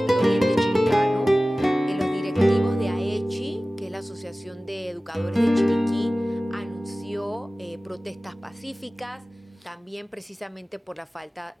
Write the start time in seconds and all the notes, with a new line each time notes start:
Already playing: A2 C4
0.09 B4
0.19 A#2 G3 D4
0.24 A#4
0.41 C5
0.57 A#4
0.75 A4
0.86 C3 C4
0.91 D#4 G#4
1.27 G4
1.58 D3 C4
1.62 D4 F#4
2.01 F#4
2.35 G2 A#3
2.40 D4 G4
5.14 G2
5.35 A#3
5.47 D4
5.57 G4
5.68 A#4